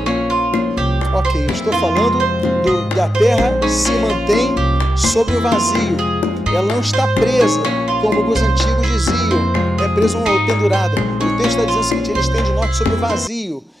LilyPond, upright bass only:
\new Staff \with { instrumentName = "Upright bass" } { \clef bass \time 4/4 \key c \phrygian \tempo 4 = 126 bes,,4. c,4. f,4~ | f,4. aes,4. bes,,4~ | bes,,4. c,4 e,8 f,4~ | \key f \minor f,4. aes,4. bes,,4~ |
bes,,4. c,4. f,4~ | f,4. aes,4. bes,,4~ | bes,,4. c,4. f,4 | }